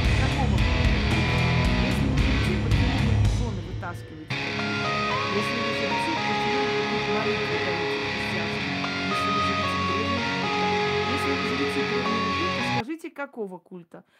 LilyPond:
<<
  \new Staff \with { instrumentName = "Lead electric guitar" } { \time 4/4 \key ges \major \tempo 4 = 112 r1 | r1 | r8 f''8 ees''8 des''4. bes'8 aes'8~ | aes'2~ aes'8 r4. |
r8 f''8 ees''4 des''4 bes'8 aes'8~ | aes'2~ aes'8 des''4 aes''8 | }
  \new Staff \with { instrumentName = "Distorted electric guitar" } { \clef bass \time 4/4 \key ges \major <des, aes, des>8 <des, aes,>8 <fes, ces fes>8 <des, aes, des>8 <e, b, e>4 <ces ges ces'>8 <des, aes,>8 | <des, aes, des>8 <des, aes,>8 <ges, des ges>8 <des, aes,>8 r2 | <des, aes, des>4 <des, aes, des>8 <des, aes, des>8 <des, aes, des>4 <des, aes, des>8 <des, aes, des>8 | <des, aes, des>4 <des, aes, des>8 <des, aes, des>8 <des, aes, des>4 <des, aes, des>8 <des, aes, des>8 |
<ges, des ges>4 <ges, des ges>8 <ges, des ges>8 <ges, des ges>4 <ges, des ges>8 <ges, des ges>8 | <ges, des ges>4 <ges, des ges>8 <ges, des ges>8 <ges, des ges>4 <ges, des ges>8 <ces ges ces'>8 | }
  \new Staff \with { instrumentName = "Distorted electric guitar" } { \clef bass \time 4/4 \key ges \major <des, aes, des>8 <des, aes,>8 <fes, ces fes>8 <des, aes, des>8 <e, b, e>4 <ces ges ces'>8 <des, aes,>8 | <des, aes, des>8 <des, aes,>8 <ges, des ges>8 <des, aes,>8 r2 | r1 | r1 |
r1 | r1 | }
  \new Staff \with { instrumentName = "Distorted electric guitar" } { \clef bass \time 4/4 \key ges \major <des, aes, des>8 <des, aes,>8 <fes, ces fes>8 <des, aes, des>8 <e, b, e>4 <ces ges ces'>8 <des, aes,>8 | <des, aes, des>8 <des, aes,>8 <ges, des ges>8 <des, aes,>8 r2 | r1 | r1 |
r1 | r1 | }
  \new Staff \with { instrumentName = "Fingered electric bass" } { \clef bass \time 4/4 \key ges \major des,,8 des,,8 fes,,8 des,,8 e,,4 ces,8 des,,8 | des,,8 des,,8 ges,,8 des,,8 r2 | r1 | r1 |
r1 | r1 | }
  \new DrumStaff \with { instrumentName = "Drums" } \drummode { \time 4/4 <cymc bd>8 cymr8 <bd cymr>8 <bd cymr>8 <cymr sn>8 cymr8 <bd cymr>8 cymr8 | <bd cymr>8 cymr8 <bd cymr>8 cymr8 <cymc bd>4 r4 | r4 r4 r4 r4 | r4 r4 r4 r4 |
r4 r4 r4 r4 | r4 r4 r4 r4 | }
>>